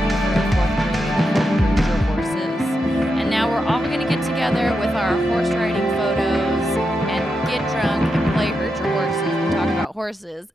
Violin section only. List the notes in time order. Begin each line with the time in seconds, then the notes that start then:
Already playing: A3 A4 D5
2.19 C4 D5 E5
8.86 G3 G4 G5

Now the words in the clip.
like third or fourth grade called herd your horses. Mm. And now we're all going to get together with our horse riding photos and get drunk and play herd your horses and talk about horses.